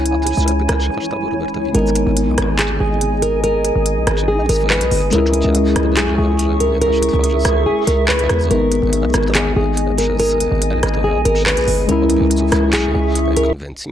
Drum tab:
HH |x-x-x-x---------|x-x-x-x-x---x-x-|x-x-x-x---x--xo-|x-x-x-x-x---x-x-|
CP |----------------|--------x-------|------------x---|--------x-------|
SD |------r---------|------r---------|------r---------|------r---------|

HH |x-x-x-x---x--xx-|x-x-x-x-x---x-x-|x-x-x-x---x--xo-|x-x-x-x-x---x-x-|
CP |------------x---|--------x-------|------------x---|--------x-------|
SD |------r-------r-|------r---------|------r---------|------r---------|